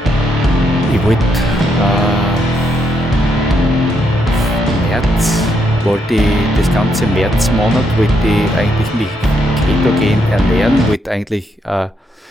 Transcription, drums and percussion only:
0.06 kick medium
0.06 crash medium
0.44 kick loud
0.44 crash medium
0.83 crash medium
1.21 kick medium
1.21 crash medium
1.59 snare loud
1.59 crash medium
1.98 crash medium
2.36 crash medium
2.74 crash medium
3.12 kick medium
3.12 crash medium
3.51 kick loud
3.51 crash medium
3.90 crash medium
4.27 kick medium
4.27 crash soft
4.66 snare loud
4.66 crash medium
5.04 kick loud
5.04 crash medium
5.42 crash medium
5.80 crash medium
6.18 kick loud
6.18 crash medium
6.56 kick loud
6.56 crash medium
6.95 crash medium
7.33 kick loud
7.33 crash medium
7.71 snare loud
7.71 crash medium
8.09 kick loud
8.09 crash medium
8.47 crash medium
8.85 crash medium
9.24 kick medium
9.24 crash medium
9.62 kick loud
9.62 crash medium
10.01 crash medium
10.39 kick medium
10.39 crash soft
10.77 snare loud
10.77 crash medium

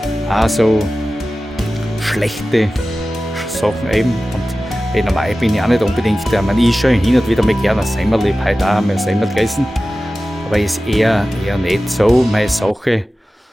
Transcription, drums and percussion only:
0.03 ride medium
0.42 kick loud
0.42 ride loud
0.81 ride medium
1.20 ride medium
1.59 kick medium
1.59 snare loud
1.59 ride loud
1.98 ride medium
2.37 ride medium
2.76 kick loud
2.76 crash loud
3.15 ride medium
3.54 ride medium
3.93 kick medium
3.93 snare loud
3.93 ride loud
4.32 ride medium
4.71 ride medium
5.09 kick loud
5.09 ride loud
5.49 ride medium
5.88 ride medium
6.26 kick medium
6.26 snare loud
6.26 ride loud
6.66 ride medium
7.04 ride medium
7.43 kick loud
7.43 ride loud
7.82 ride medium
8.21 ride medium
8.60 kick medium
8.60 snare loud
8.60 ride medium
8.99 ride medium
9.38 ride medium
9.76 kick loud
9.76 ride loud
10.15 ride medium
10.54 ride medium
10.93 kick medium
10.93 snare loud
10.93 ride loud
11.32 ride medium
11.70 ride medium
12.09 kick loud
12.09 crash loud
12.48 kick medium
12.48 closed hi-hat medium

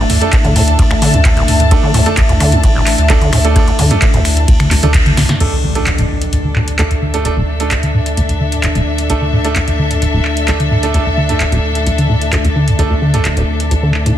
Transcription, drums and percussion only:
0.10 mid tom medium
0.10 open hi-hat loud
0.21 closed hi-hat medium
0.33 kick loud
0.33 clap loud
0.33 closed hi-hat medium
0.33 ride medium
0.45 closed hi-hat soft
0.45 mid tom medium
0.56 open hi-hat loud
0.68 closed hi-hat medium
0.79 kick loud
0.79 closed hi-hat medium
0.79 ride medium
0.91 finger snap medium
1.02 open hi-hat loud
1.14 closed hi-hat medium
1.25 kick loud
1.25 clap loud
1.25 closed hi-hat medium
1.25 ride medium
1.37 closed hi-hat soft
1.48 mid tom loud
1.48 open hi-hat loud
1.60 closed hi-hat medium
1.60 mid tom medium
1.71 kick loud
1.71 closed hi-hat medium
1.71 ride medium
1.94 mid tom medium
1.94 open hi-hat loud
2.06 closed hi-hat medium
2.17 kick loud
2.17 clap loud
2.17 closed hi-hat medium
2.17 ride medium
2.29 closed hi-hat soft
2.29 mid tom medium
2.40 finger snap medium
2.40 open hi-hat loud
2.52 closed hi-hat medium
2.63 kick loud
2.63 closed hi-hat medium
2.63 ride medium
2.87 finger snap medium
2.87 clap medium
2.87 open hi-hat loud
2.98 closed hi-hat medium
3.10 kick loud
3.10 clap loud
3.10 closed hi-hat medium
3.10 ride medium
3.21 closed hi-hat soft
3.33 finger snap medium
3.33 open hi-hat loud
3.45 closed hi-hat medium
3.56 kick loud
3.56 closed hi-hat medium
3.56 ride medium
3.68 closed hi-hat soft
3.79 mid tom medium
3.79 open hi-hat loud
3.91 closed hi-hat medium
4.02 kick loud
4.02 clap loud
4.02 closed hi-hat medium
4.02 ride medium
4.14 closed hi-hat soft
4.14 mid tom medium
4.25 finger snap medium
4.25 open hi-hat loud
4.37 closed hi-hat medium
4.48 kick loud
4.48 closed hi-hat medium
4.48 ride medium
4.60 finger snap medium
4.60 closed hi-hat soft
4.71 clap medium
4.71 open hi-hat loud
4.83 closed hi-hat medium
4.94 kick loud
4.94 clap loud
4.94 closed hi-hat medium
4.94 ride medium
5.06 closed hi-hat soft
5.17 snare medium
5.17 mid tom medium
5.17 open hi-hat loud
5.29 snare medium
5.29 closed hi-hat medium
5.29 mid tom medium
5.40 closed hi-hat medium
5.40 crash medium
5.75 closed hi-hat medium
5.87 clap loud
5.87 closed hi-hat medium
5.98 closed hi-hat soft
6.21 closed hi-hat medium
6.33 closed hi-hat medium
6.56 clap medium
6.68 closed hi-hat medium
6.79 clap loud
6.79 closed hi-hat medium
6.91 closed hi-hat soft
7.14 closed hi-hat medium
7.25 closed hi-hat medium
7.60 closed hi-hat medium
7.71 clap loud
7.71 closed hi-hat medium
7.83 closed hi-hat soft
8.06 closed hi-hat medium
8.17 closed hi-hat medium
8.29 closed hi-hat soft
8.52 closed hi-hat soft
8.63 clap loud
8.63 closed hi-hat medium
8.75 closed hi-hat soft
8.98 closed hi-hat medium
9.10 closed hi-hat medium
9.45 closed hi-hat soft
9.56 clap loud
9.56 closed hi-hat medium
9.68 closed hi-hat soft
9.91 closed hi-hat soft
10.02 closed hi-hat medium
10.25 clap medium
10.37 closed hi-hat soft
10.48 clap loud
10.48 closed hi-hat medium
10.60 closed hi-hat soft
10.83 closed hi-hat medium
10.94 closed hi-hat medium
11.29 closed hi-hat soft
11.40 clap loud
11.40 closed hi-hat medium
11.52 closed hi-hat soft
11.75 closed hi-hat soft
11.87 closed hi-hat medium
11.98 closed hi-hat soft
12.21 closed hi-hat soft
12.33 clap loud
12.33 closed hi-hat medium
12.45 closed hi-hat soft
12.68 closed hi-hat soft
12.79 closed hi-hat medium
13.14 closed hi-hat soft
13.25 clap loud
13.25 closed hi-hat medium
13.37 closed hi-hat soft
13.60 closed hi-hat soft
13.71 closed hi-hat medium
13.94 clap medium
14.06 closed hi-hat soft

